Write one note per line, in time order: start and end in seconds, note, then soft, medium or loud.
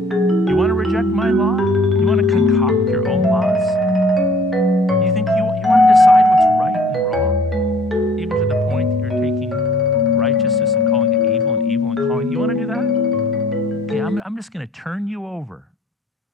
0.00 0.44 B2 medium
0.00 0.33 C#4 soft
0.11 0.47 F#3 medium
0.11 0.29 G#4 medium
0.30 0.48 E4 medium
0.47 1.55 E2 medium
0.47 0.83 F#4 medium
0.85 1.20 G3 medium
0.85 1.20 E4 medium
1.22 1.55 G3 soft
1.22 1.55 B3 soft
1.22 1.57 F#4 medium
1.58 2.66 G2 medium
1.58 1.67 G4 medium
1.67 1.75 G4 medium
1.75 1.84 G4 medium
1.84 1.91 G4 medium
1.91 1.99 G4 medium
1.96 2.31 A3 soft
1.96 2.07 G4 medium
2.07 2.15 G4 medium
2.15 2.23 G4 medium
2.23 2.31 G4 medium
2.31 2.65 A3 medium
2.31 2.65 B3 medium
2.31 2.38 G4 medium
2.38 2.46 G4 medium
2.46 2.55 G4 medium
2.55 2.65 G4 medium
2.68 4.85 A2 medium
2.68 2.87 A4 loud
2.87 3.05 B4 medium
3.05 3.65 F#3 medium
3.05 3.23 C#5 medium
3.24 3.42 E5 medium
3.42 4.02 E3 soft
3.42 3.49 D#5 medium
3.49 3.55 D#5 medium
3.55 3.61 D#5 medium
3.61 3.68 D#5 medium
3.68 3.75 D#5 medium
3.75 4.38 F#3 medium
3.75 3.82 D#5 medium
3.82 3.89 D#5 medium
3.89 3.95 D#5 medium
3.95 4.02 D#5 medium
4.02 4.09 D#5 medium
4.09 4.14 D#5 medium
4.17 4.75 C#4 medium
4.17 4.51 C#5 medium
4.53 4.89 F#3 medium
4.53 4.88 B4 medium
4.89 7.10 A2 medium
4.89 5.25 C#5 loud
5.27 5.86 E3 medium
5.27 5.62 E5 loud
5.64 6.23 A3 medium
5.64 5.70 F#5 medium
5.70 5.77 F#5 medium
5.77 5.83 F#5 medium
5.83 5.90 F#5 medium
5.90 5.96 F#5 medium
5.96 6.02 F#5 medium
6.00 6.60 E3 medium
6.00 6.08 F#5 medium
6.08 6.14 F#5 medium
6.14 6.20 F#5 medium
6.20 6.26 F#5 medium
6.26 6.32 F#5 medium
6.32 6.35 F#5 medium
6.38 6.98 D#4 soft
6.38 6.74 E5 medium
6.74 7.13 E3 medium
6.74 6.94 D#5 medium
6.95 7.14 B4 medium
7.13 8.27 E2 medium
7.13 7.51 C#5 loud
7.52 7.90 G#3 medium
7.52 7.90 B4 medium
7.91 8.27 G#3 soft
7.91 8.27 F#4 medium
7.91 8.29 A4 medium
8.31 9.48 G#2 medium
8.31 8.51 B4 medium
8.51 8.70 D#5 medium
8.70 9.09 B3 soft
8.70 9.09 C#5 medium
9.10 9.48 B3 soft
9.10 9.48 F#4 soft
9.10 9.50 D#5 medium
9.51 11.93 C#3 medium
9.51 9.58 C#5 medium
9.58 9.66 C#5 medium
9.66 9.73 C#5 medium
9.73 9.80 C#5 medium
9.80 9.86 C#5 medium
9.86 9.93 C#5 medium
9.93 10.60 A#3 soft
9.93 10.00 C#5 medium
10.00 10.06 C#5 medium
10.06 10.13 C#5 medium
10.13 10.20 C#5 medium
10.20 10.26 C#5 medium
10.26 10.34 C#5 medium
10.34 11.00 G#3 soft
10.34 10.41 C#5 medium
10.41 10.47 C#5 medium
10.47 10.53 C#5 medium
10.53 10.60 C#5 medium
10.60 10.67 C#5 medium
10.67 10.74 C#5 medium
10.74 11.41 A#3 soft
10.74 10.81 C#5 medium
10.81 10.88 C#5 medium
10.88 10.95 C#5 medium
10.95 11.01 C#5 medium
11.01 11.08 C#5 medium
11.08 11.14 C#5 medium
11.14 11.82 E4 soft
11.14 11.21 C#5 medium
11.21 11.27 C#5 medium
11.27 11.34 C#5 medium
11.34 11.41 C#5 medium
11.41 11.48 C#5 medium
11.48 11.53 C#5 medium
11.57 11.97 A#3 soft
11.97 13.10 C#3 medium
11.97 12.34 G#4 medium
12.17 12.34 B3 soft
12.35 12.53 B3 soft
12.35 12.54 E4 soft
12.35 12.73 B4 medium
12.56 12.87 G#3 soft
12.75 12.93 B3 soft
12.75 12.82 C#5 medium
12.82 12.89 C#5 soft
12.89 12.96 C#5 medium
12.94 13.12 B3 soft
12.94 13.12 E4 soft
12.94 13.04 C#5 medium
13.04 13.12 C#5 medium
13.12 14.20 A2 medium
13.12 13.19 C#5 medium
13.19 13.26 C#5 medium
13.26 13.33 C#5 medium
13.33 13.51 G#3 soft
13.33 13.40 C#5 medium
13.40 13.48 C#5 medium
13.52 13.69 G#3 soft
13.52 13.69 E4 soft
13.52 13.88 B4 medium
13.71 14.01 E3 soft
13.90 14.07 G#3 soft
13.90 14.20 A4 medium
14.08 14.20 G#3 soft
14.08 14.20 E4 soft